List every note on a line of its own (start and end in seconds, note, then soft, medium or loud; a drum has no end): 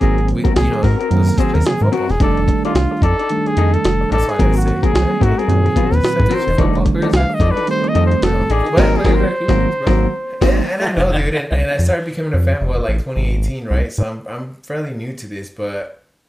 0.00 0.33 G#1 loud
0.00 0.84 D#3 medium
0.00 0.83 F#3 medium
0.00 0.84 A#3 medium
0.00 0.18 C4 loud
0.00 0.84 C4 medium
0.00 0.19 F#4 loud
0.00 0.29 G#4 loud
0.00 0.19 A#4 medium
0.00 kick loud
0.00 closed hi-hat medium
0.18 closed hi-hat soft
0.28 muted clean electric guitar stroke soft
0.28 closed hi-hat medium
0.44 0.54 C4 medium
0.44 0.54 F#4 medium
0.44 0.54 A#4 medium
0.44 kick loud
0.44 closed hi-hat soft
0.55 0.68 C2 loud
0.55 0.85 G#4 medium
0.55 muted clean electric guitar stroke soft
0.55 snare loud
0.55 closed hi-hat medium
0.72 muted clean electric guitar stroke soft
0.72 closed hi-hat soft
0.83 0.95 G#2 loud
0.83 0.98 C4 medium
0.83 0.98 F#4 medium
0.83 1.00 A#4 medium
0.83 0.98 A#4 medium
0.83 kick medium
0.83 open hi-hat medium
0.99 1.10 C4 soft
0.99 1.09 F#4 soft
0.99 1.09 A#4 medium
0.99 1.40 A#4 medium
0.99 closed hi-hat medium
1.10 1.31 F#2 loud
1.10 1.93 D#3 medium
1.10 1.93 F#3 medium
1.10 1.93 A#3 medium
1.10 1.93 C4 medium
1.10 closed hi-hat medium
1.28 muted clean electric guitar stroke medium
1.38 1.56 C4 loud
1.38 1.55 F#4 loud
1.38 1.56 G#4 medium
1.38 1.55 C5 loud
1.38 kick loud
1.38 closed hi-hat medium
1.54 1.63 D#2 loud
1.54 1.67 A#4 medium
1.54 muted clean electric guitar stroke soft
1.54 closed hi-hat soft
1.65 1.85 G#4 medium
1.65 muted clean electric guitar stroke soft
1.65 snare loud
1.65 closed hi-hat medium
1.81 1.89 G#2 medium
1.81 1.95 A#4 medium
1.81 muted clean electric guitar stroke soft
1.92 2.10 C4 medium
1.92 2.09 F#4 medium
1.92 2.12 F#4 medium
1.92 2.08 A#4 medium
1.92 closed hi-hat medium
2.09 2.17 E1 medium
2.09 2.21 G#4 medium
2.09 muted clean electric guitar stroke medium
2.09 snare soft
2.09 closed hi-hat soft
2.20 2.52 F1 loud
2.20 3.03 D#3 medium
2.20 3.03 G3 medium
2.20 3.03 A3 medium
2.20 3.03 D4 medium
2.20 2.38 D#4 medium
2.20 2.38 A4 medium
2.20 2.62 A4 medium
2.20 2.39 D5 loud
2.20 kick loud
2.20 closed hi-hat medium
2.37 closed hi-hat soft
2.48 muted clean electric guitar stroke medium
2.48 kick medium
2.48 closed hi-hat medium
2.65 2.74 D#4 medium
2.65 3.00 F4 medium
2.65 2.74 A4 medium
2.65 2.74 D5 medium
2.65 closed hi-hat soft
2.75 2.87 C2 medium
2.75 muted clean electric guitar stroke soft
2.75 snare loud
2.75 closed hi-hat medium
2.91 muted clean electric guitar stroke soft
3.02 3.14 F2 medium
3.02 3.16 D#4 medium
3.02 3.17 A4 medium
3.02 3.48 A4 loud
3.02 3.17 D5 medium
3.02 kick medium
3.02 closed hi-hat medium
3.19 3.29 D#4 soft
3.19 3.29 A4 medium
3.19 3.28 D5 medium
3.19 closed hi-hat soft
3.29 4.12 D#3 medium
3.29 4.12 G3 medium
3.29 4.12 A3 medium
3.29 4.12 D4 medium
3.29 closed hi-hat medium
3.46 3.75 G#4 loud
3.46 muted clean electric guitar stroke soft
3.46 closed hi-hat soft
3.57 3.77 F2 medium
3.57 3.75 D#4 loud
3.57 3.73 A4 loud
3.57 3.73 D#5 loud
3.57 closed hi-hat medium
3.74 4.12 A4 loud
3.74 muted clean electric guitar stroke soft
3.74 closed hi-hat soft
3.84 4.05 F1 medium
3.84 muted clean electric guitar stroke soft
3.84 snare loud
3.84 closed hi-hat loud
4.01 muted clean electric guitar stroke soft
4.11 4.24 A1 medium
4.11 4.29 D#4 medium
4.11 4.28 A4 medium
4.11 4.31 A4 loud
4.11 4.27 D5 medium
4.11 closed hi-hat medium
4.29 4.56 G#4 loud
4.29 muted clean electric guitar stroke soft
4.29 closed hi-hat soft
4.39 4.71 G#1 loud
4.39 5.22 D#3 medium
4.39 5.22 F#3 medium
4.39 5.22 A#3 medium
4.39 4.57 C4 medium
4.39 5.22 C4 medium
4.39 4.57 F#4 medium
4.39 4.57 A#4 medium
4.39 kick loud
4.39 closed hi-hat medium
4.57 4.86 F#4 medium
4.57 closed hi-hat soft
4.67 muted clean electric guitar stroke soft
4.67 closed hi-hat medium
4.83 4.92 C4 medium
4.83 4.92 F#4 medium
4.83 5.25 G#4 loud
4.83 4.92 A#4 medium
4.83 kick loud
4.83 closed hi-hat soft
4.93 5.06 C2 loud
4.93 muted clean electric guitar stroke soft
4.93 snare loud
4.93 closed hi-hat medium
5.11 muted clean electric guitar stroke soft
5.21 5.33 G#2 loud
5.21 5.35 C4 medium
5.21 5.35 F#4 medium
5.21 5.40 F#4 loud
5.21 5.36 A#4 medium
5.21 kick medium
5.21 closed hi-hat medium
5.38 5.48 C4 soft
5.38 5.48 F#4 medium
5.38 5.96 G#4 medium
5.38 5.47 A#4 medium
5.38 closed hi-hat soft
5.48 5.68 F#2 loud
5.48 6.31 A#2 medium
5.48 6.31 D#3 medium
5.48 6.31 F#3 medium
5.48 6.31 C4 medium
5.48 closed hi-hat medium
5.66 muted clean electric guitar stroke soft
5.66 closed hi-hat soft
5.76 5.97 C4 medium
5.76 5.92 F#4 loud
5.76 5.92 C5 medium
5.76 kick medium
5.76 closed hi-hat medium
5.92 6.00 D#2 loud
5.92 6.36 B4 loud
5.92 muted clean electric guitar stroke soft
5.92 closed hi-hat soft
6.04 muted clean electric guitar stroke soft
6.04 snare loud
6.04 closed hi-hat loud
6.19 6.28 G#2 loud
6.19 muted clean electric guitar stroke soft
6.19 kick medium
6.30 6.48 C4 medium
6.30 6.47 F#4 medium
6.30 6.46 A#4 medium
6.30 closed hi-hat medium
6.34 6.60 C5 loud
6.47 6.55 E1 loud
6.47 muted clean electric guitar stroke soft
6.47 closed hi-hat soft
6.58 6.90 F1 loud
6.58 7.41 D#3 medium
6.58 7.41 G3 medium
6.58 7.41 A3 medium
6.58 7.41 D4 medium
6.58 6.76 D#4 medium
6.58 6.76 A4 loud
6.58 6.76 D5 medium
6.58 kick loud
6.58 closed hi-hat medium
6.75 closed hi-hat soft
6.85 muted clean electric guitar stroke soft
6.85 kick medium
6.85 closed hi-hat medium
7.02 7.12 D#4 medium
7.02 7.12 A4 medium
7.02 7.12 D5 medium
7.02 closed hi-hat medium
7.13 7.25 C2 medium
7.13 7.36 F5 loud
7.13 muted clean electric guitar stroke soft
7.13 snare loud
7.13 closed hi-hat medium
7.30 muted clean electric guitar stroke soft
7.34 7.52 D#5 medium
7.39 7.52 F2 loud
7.39 7.54 D#4 medium
7.39 7.55 A4 medium
7.39 7.55 D5 medium
7.39 kick medium
7.39 closed hi-hat medium
7.51 7.68 B4 loud
7.56 7.66 D#4 medium
7.56 7.66 A4 medium
7.56 7.66 D5 medium
7.56 closed hi-hat medium
7.67 8.50 D#3 medium
7.67 8.50 G3 medium
7.67 8.50 A3 medium
7.67 8.50 C4 medium
7.67 7.90 C5 loud
7.67 closed hi-hat medium
7.84 muted clean electric guitar stroke medium
7.84 closed hi-hat soft
7.88 8.05 D#5 loud
7.95 8.15 F2 loud
7.95 8.12 D#4 medium
7.95 8.12 A4 medium
7.95 8.12 D#5 medium
7.95 closed hi-hat medium
8.06 8.25 C5 loud
8.11 muted clean electric guitar stroke medium
8.11 closed hi-hat soft
8.22 8.42 F1 medium
8.22 8.53 A4 loud
8.22 muted clean electric guitar stroke soft
8.22 snare loud
8.22 closed hi-hat loud
8.40 muted clean electric guitar stroke soft
8.50 8.62 A1 medium
8.50 8.68 D#4 medium
8.50 8.80 G#4 medium
8.50 8.68 A4 loud
8.50 8.67 D5 loud
8.50 closed hi-hat medium
8.66 muted clean electric guitar stroke soft
8.66 closed hi-hat soft
8.77 8.97 G#1 loud
8.77 8.97 D#3 loud
8.77 8.97 F#3 loud
8.77 8.97 A#3 loud
8.77 8.97 C4 loud
8.77 8.98 C4 loud
8.77 8.98 F#4 loud
8.77 8.98 A#4 loud
8.77 kick loud
8.77 snare loud
8.77 crash medium
8.97 9.16 G#4 medium
9.04 9.24 G#1 loud
9.04 9.24 D#3 loud
9.04 9.24 F#3 loud
9.04 9.24 A#3 loud
9.04 9.24 C4 loud
9.04 9.25 C4 loud
9.04 9.25 F#4 loud
9.04 9.24 A#4 loud
9.04 kick loud
9.04 snare loud
9.14 10.51 C5 medium
9.48 9.66 G#1 loud
9.48 9.66 D#3 medium
9.48 9.66 F#3 medium
9.48 9.66 A#3 medium
9.48 9.66 C4 medium
9.48 9.67 F#4 medium
9.48 9.67 A#4 loud
9.48 kick medium
9.48 snare medium
9.87 10.06 G#1 loud
9.87 10.06 D#3 loud
9.87 10.06 F#3 medium
9.87 10.06 A#3 loud
9.87 10.07 C4 loud
9.87 10.07 F#4 medium
9.87 10.06 A#4 loud
9.87 kick loud
9.87 snare loud
10.41 10.61 G#1 loud
10.41 10.61 D#3 loud
10.41 10.61 F#3 loud
10.41 10.61 A#3 loud
10.41 10.61 C4 loud
10.41 10.61 F#4 medium
10.41 10.61 C5 loud
10.41 kick loud
10.41 snare loud
10.41 crash medium
10.97 11.29 F1 loud
11.51 11.63 C2 medium
11.79 11.91 F2 loud
12.34 12.54 F2 medium
12.61 12.81 F1 medium
12.88 13.00 A1 medium
13.16 13.48 G#1 loud
13.71 13.83 C2 loud
13.98 14.03 G#2 loud